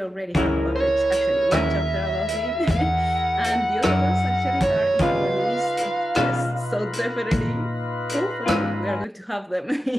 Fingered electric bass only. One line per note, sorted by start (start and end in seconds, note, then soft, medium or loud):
0.35 1.47 C#2 medium
1.52 2.64 D#2 medium
2.68 3.80 E2 medium
3.85 4.97 F#2 medium
5.00 6.12 C#3 medium
6.16 7.29 B2 medium
7.32 8.45 A#2 medium
8.48 9.04 G#2 medium